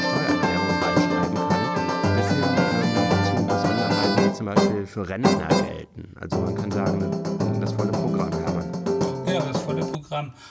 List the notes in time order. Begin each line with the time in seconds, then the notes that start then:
Already playing: F3 C4 D4 A4 D5
0.03 A4 C5 D5, pandeiro
0.15 muted cavaquinho stroke, pandeiro
0.28 C4 D4 A4 C5 D5, pandeiro
0.42 F3 F4 A4 C5 D5, pandeiro
0.56 A4 C5 D5, pandeiro
0.69 C4 D4 A4, pandeiro
0.82 A4 C5 D5, pandeiro
0.96 F3 C4 D4 F4 A4 C5 D5, pandeiro
1.10 C4 D4 A4 C5 D5, pandeiro
1.23 muted cavaquinho stroke, pandeiro
1.36 A4 C5 D5, pandeiro
1.49 F3 C4 D4 A4, pandeiro
1.64 A4 C5 D5, pandeiro
1.69 A4
1.75 C4 D4 F4 G4 A4 C5 D5, pandeiro
1.88 A4 C5 D5, pandeiro
2.03 G2 F3 B3 D4 G4 B4 F5, pandeiro
2.17 G4 B4 F5, pandeiro
2.28 F3 B3 D4 B4, muted cavaquinho stroke, pandeiro
2.41 G4 B4 F5, pandeiro
2.55 D3 D4 G4 B4 C5 F5, pandeiro
2.70 F3 B3 D4 G4 B4 F5, pandeiro
2.82 D5, pandeiro
2.95 F3 B3 D4 G4 B4 F5, pandeiro
3.10 G2 D4 G4 B4 F5, pandeiro
3.24 G4 B4 F5, pandeiro
3.36 F3 B3 D4, muted cavaquinho stroke, pandeiro
3.48 G4 B4 F5, pandeiro
3.63 D3 B4, pandeiro
3.77 F3 B3 D4 G4 B4 F5, pandeiro
3.89 D4 G4 B4 F5, pandeiro
4.02 G3 B3 E4 G4 B4 F5, pandeiro
4.16 G3 B3 C4 G4 B4 C5, pandeiro
4.55 G3 B3 C4 G4 B4 C5, pandeiro
5.23 G3 B3 C4 G4 B4 C5, pandeiro
5.49 G3 B3 C4 G4 B4 C5, pandeiro
6.32 A2 G3 C4 E4, pandeiro
6.46 pandeiro
6.58 pandeiro
6.71 G3 C4 E4, pandeiro
6.86 E3, pandeiro
7.00 G3 C4 E4, pandeiro
7.12 pandeiro
7.25 G3 C4 E4, pandeiro
7.39 A2 G3 C4 E4, pandeiro
7.54 pandeiro
7.66 pandeiro
7.78 G3 C4 E4, pandeiro
7.92 E3, pandeiro
8.06 G3 C4 E4, pandeiro
8.20 pandeiro
8.31 A3 C4 G4, pandeiro
8.46 F3, pandeiro
8.61 pandeiro
8.73 pandeiro
8.85 A3 C4 G4, pandeiro
9.01 C3, pandeiro
9.15 pandeiro
9.27 A3 C4 G4, pandeiro
9.40 pandeiro
9.54 F3, pandeiro
9.67 A3 C4 G4, pandeiro
9.81 pandeiro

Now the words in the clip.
Steuererklärung reinschreiben kann bis hin ähm, zu Besonderheiten, die zum Beispiel für Rentner gelten. Also man kann sagen, ne, das volle Programm, Hermann. Genau, das volle Programm.